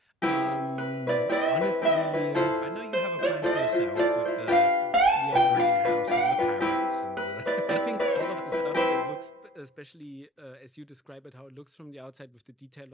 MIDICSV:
0, 0, Header, 1, 3, 480
1, 0, Start_track
1, 0, Key_signature, 0, "major"
1, 0, Tempo, 532860
1, 202, Time_signature, 4, 2, 24, 8
1, 9600, End_track
2, 0, Start_track
2, 0, Title_t, "Ukulele"
2, 0, Program_c, 0, 24
2, 703, Note_on_c, 0, 71, 76
2, 979, Note_off_c, 0, 71, 0
2, 983, Note_on_c, 0, 74, 78
2, 1180, Note_off_c, 0, 74, 0
2, 1189, Note_on_c, 0, 76, 86
2, 1663, Note_off_c, 0, 76, 0
2, 1667, Note_on_c, 0, 74, 77
2, 2008, Note_off_c, 0, 74, 0
2, 2640, Note_on_c, 0, 72, 76
2, 2902, Note_off_c, 0, 72, 0
2, 2906, Note_on_c, 0, 74, 71
2, 2957, Note_off_c, 0, 74, 0
2, 3115, Note_on_c, 0, 76, 80
2, 3592, Note_off_c, 0, 76, 0
2, 3598, Note_on_c, 0, 74, 85
2, 3932, Note_off_c, 0, 74, 0
2, 4073, Note_on_c, 0, 77, 79
2, 4445, Note_off_c, 0, 77, 0
2, 4448, Note_on_c, 0, 81, 94
2, 4820, Note_off_c, 0, 81, 0
2, 4823, Note_on_c, 0, 79, 84
2, 5018, Note_off_c, 0, 79, 0
2, 5040, Note_on_c, 0, 77, 88
2, 5503, Note_off_c, 0, 77, 0
2, 5507, Note_on_c, 0, 79, 81
2, 5845, Note_off_c, 0, 79, 0
2, 6457, Note_on_c, 0, 71, 77
2, 6727, Note_off_c, 0, 71, 0
2, 6731, Note_on_c, 0, 74, 92
2, 6916, Note_off_c, 0, 74, 0
2, 6927, Note_on_c, 0, 74, 89
2, 7180, Note_off_c, 0, 74, 0
2, 7208, Note_on_c, 0, 72, 71
2, 7648, Note_off_c, 0, 72, 0
2, 7897, Note_on_c, 0, 72, 77
2, 8146, Note_off_c, 0, 72, 0
2, 9600, End_track
3, 0, Start_track
3, 0, Title_t, "Ukulele"
3, 0, Program_c, 1, 24
3, 198, Note_on_c, 1, 67, 75
3, 204, Note_on_c, 1, 60, 76
3, 208, Note_on_c, 1, 64, 96
3, 209, Note_on_c, 1, 71, 98
3, 953, Note_off_c, 1, 71, 0
3, 958, Note_off_c, 1, 67, 0
3, 963, Note_on_c, 1, 71, 47
3, 968, Note_off_c, 1, 64, 0
3, 972, Note_on_c, 1, 64, 40
3, 981, Note_off_c, 1, 60, 0
3, 984, Note_on_c, 1, 60, 32
3, 1155, Note_off_c, 1, 60, 0
3, 1161, Note_off_c, 1, 64, 0
3, 1164, Note_off_c, 1, 71, 0
3, 1165, Note_on_c, 1, 67, 52
3, 1166, Note_on_c, 1, 60, 59
3, 1172, Note_on_c, 1, 64, 60
3, 1179, Note_on_c, 1, 71, 53
3, 1439, Note_off_c, 1, 71, 0
3, 1442, Note_off_c, 1, 60, 0
3, 1442, Note_off_c, 1, 67, 0
3, 1445, Note_off_c, 1, 64, 0
3, 1450, Note_on_c, 1, 71, 54
3, 1458, Note_on_c, 1, 64, 45
3, 1463, Note_on_c, 1, 60, 42
3, 1633, Note_off_c, 1, 60, 0
3, 1637, Note_off_c, 1, 64, 0
3, 1637, Note_on_c, 1, 67, 55
3, 1642, Note_off_c, 1, 71, 0
3, 1644, Note_on_c, 1, 60, 54
3, 1648, Note_on_c, 1, 64, 55
3, 1653, Note_on_c, 1, 71, 61
3, 1912, Note_off_c, 1, 71, 0
3, 1918, Note_off_c, 1, 67, 0
3, 1921, Note_off_c, 1, 60, 0
3, 1921, Note_off_c, 1, 64, 0
3, 1923, Note_on_c, 1, 71, 46
3, 1932, Note_on_c, 1, 64, 45
3, 1943, Note_on_c, 1, 60, 36
3, 2108, Note_off_c, 1, 64, 0
3, 2110, Note_off_c, 1, 71, 0
3, 2114, Note_on_c, 1, 69, 79
3, 2118, Note_off_c, 1, 60, 0
3, 2119, Note_on_c, 1, 64, 91
3, 2122, Note_on_c, 1, 65, 86
3, 2130, Note_on_c, 1, 72, 85
3, 2860, Note_off_c, 1, 72, 0
3, 2871, Note_on_c, 1, 72, 50
3, 2876, Note_off_c, 1, 69, 0
3, 2878, Note_off_c, 1, 64, 0
3, 2882, Note_off_c, 1, 65, 0
3, 2886, Note_on_c, 1, 65, 37
3, 2894, Note_on_c, 1, 64, 35
3, 3077, Note_off_c, 1, 64, 0
3, 3077, Note_off_c, 1, 72, 0
3, 3082, Note_on_c, 1, 69, 50
3, 3083, Note_off_c, 1, 65, 0
3, 3087, Note_on_c, 1, 64, 56
3, 3094, Note_on_c, 1, 65, 56
3, 3097, Note_on_c, 1, 72, 60
3, 3344, Note_off_c, 1, 72, 0
3, 3355, Note_on_c, 1, 72, 54
3, 3358, Note_off_c, 1, 65, 0
3, 3359, Note_off_c, 1, 69, 0
3, 3362, Note_off_c, 1, 64, 0
3, 3369, Note_on_c, 1, 65, 54
3, 3376, Note_on_c, 1, 64, 39
3, 3558, Note_off_c, 1, 64, 0
3, 3559, Note_off_c, 1, 72, 0
3, 3562, Note_on_c, 1, 69, 53
3, 3566, Note_off_c, 1, 65, 0
3, 3569, Note_on_c, 1, 64, 52
3, 3576, Note_on_c, 1, 65, 64
3, 3577, Note_on_c, 1, 72, 57
3, 3821, Note_off_c, 1, 72, 0
3, 3832, Note_on_c, 1, 72, 59
3, 3834, Note_off_c, 1, 65, 0
3, 3839, Note_off_c, 1, 69, 0
3, 3842, Note_off_c, 1, 64, 0
3, 3844, Note_on_c, 1, 65, 44
3, 3852, Note_on_c, 1, 64, 43
3, 4030, Note_off_c, 1, 72, 0
3, 4033, Note_off_c, 1, 65, 0
3, 4034, Note_on_c, 1, 67, 76
3, 4040, Note_off_c, 1, 64, 0
3, 4040, Note_on_c, 1, 62, 74
3, 4043, Note_on_c, 1, 65, 73
3, 4046, Note_on_c, 1, 71, 82
3, 4791, Note_off_c, 1, 71, 0
3, 4794, Note_off_c, 1, 65, 0
3, 4794, Note_on_c, 1, 71, 47
3, 4797, Note_off_c, 1, 62, 0
3, 4805, Note_on_c, 1, 65, 39
3, 4812, Note_on_c, 1, 62, 36
3, 4832, Note_off_c, 1, 67, 0
3, 4994, Note_off_c, 1, 62, 0
3, 4994, Note_on_c, 1, 67, 49
3, 4997, Note_off_c, 1, 71, 0
3, 4999, Note_off_c, 1, 65, 0
3, 5005, Note_on_c, 1, 62, 53
3, 5010, Note_on_c, 1, 65, 58
3, 5015, Note_on_c, 1, 71, 65
3, 5258, Note_off_c, 1, 71, 0
3, 5269, Note_on_c, 1, 71, 56
3, 5270, Note_off_c, 1, 65, 0
3, 5274, Note_off_c, 1, 67, 0
3, 5279, Note_off_c, 1, 62, 0
3, 5280, Note_on_c, 1, 65, 48
3, 5289, Note_on_c, 1, 62, 40
3, 5469, Note_off_c, 1, 62, 0
3, 5472, Note_on_c, 1, 67, 52
3, 5473, Note_off_c, 1, 65, 0
3, 5474, Note_off_c, 1, 71, 0
3, 5480, Note_on_c, 1, 62, 53
3, 5484, Note_on_c, 1, 65, 54
3, 5490, Note_on_c, 1, 71, 57
3, 5741, Note_off_c, 1, 71, 0
3, 5750, Note_off_c, 1, 65, 0
3, 5752, Note_off_c, 1, 67, 0
3, 5752, Note_on_c, 1, 71, 46
3, 5756, Note_off_c, 1, 62, 0
3, 5760, Note_on_c, 1, 65, 49
3, 5767, Note_on_c, 1, 62, 40
3, 5950, Note_on_c, 1, 67, 86
3, 5952, Note_off_c, 1, 62, 0
3, 5953, Note_off_c, 1, 71, 0
3, 5956, Note_on_c, 1, 60, 79
3, 5957, Note_off_c, 1, 65, 0
3, 5960, Note_on_c, 1, 64, 88
3, 5964, Note_on_c, 1, 71, 102
3, 6716, Note_off_c, 1, 71, 0
3, 6719, Note_on_c, 1, 71, 50
3, 6725, Note_off_c, 1, 64, 0
3, 6729, Note_on_c, 1, 64, 46
3, 6733, Note_off_c, 1, 60, 0
3, 6737, Note_on_c, 1, 60, 34
3, 6916, Note_off_c, 1, 60, 0
3, 6919, Note_off_c, 1, 67, 0
3, 6919, Note_off_c, 1, 71, 0
3, 6922, Note_on_c, 1, 67, 45
3, 6924, Note_off_c, 1, 64, 0
3, 6927, Note_on_c, 1, 60, 52
3, 6934, Note_on_c, 1, 64, 57
3, 6941, Note_on_c, 1, 71, 56
3, 7191, Note_off_c, 1, 71, 0
3, 7197, Note_off_c, 1, 67, 0
3, 7198, Note_off_c, 1, 64, 0
3, 7199, Note_off_c, 1, 60, 0
3, 7202, Note_on_c, 1, 71, 58
3, 7209, Note_on_c, 1, 64, 43
3, 7217, Note_on_c, 1, 60, 40
3, 7384, Note_off_c, 1, 60, 0
3, 7390, Note_on_c, 1, 67, 44
3, 7391, Note_off_c, 1, 64, 0
3, 7395, Note_on_c, 1, 60, 45
3, 7397, Note_off_c, 1, 71, 0
3, 7402, Note_on_c, 1, 64, 53
3, 7407, Note_on_c, 1, 71, 65
3, 7664, Note_off_c, 1, 71, 0
3, 7671, Note_off_c, 1, 67, 0
3, 7672, Note_off_c, 1, 64, 0
3, 7674, Note_off_c, 1, 60, 0
3, 7675, Note_on_c, 1, 71, 50
3, 7683, Note_on_c, 1, 64, 39
3, 7689, Note_on_c, 1, 60, 40
3, 7875, Note_off_c, 1, 60, 0
3, 7877, Note_off_c, 1, 71, 0
3, 7877, Note_on_c, 1, 67, 84
3, 7881, Note_off_c, 1, 64, 0
3, 7886, Note_on_c, 1, 60, 70
3, 7892, Note_on_c, 1, 64, 80
3, 7897, Note_on_c, 1, 71, 77
3, 8099, Note_off_c, 1, 67, 0
3, 8104, Note_off_c, 1, 60, 0
3, 8107, Note_off_c, 1, 64, 0
3, 8109, Note_off_c, 1, 71, 0
3, 9600, End_track
0, 0, End_of_file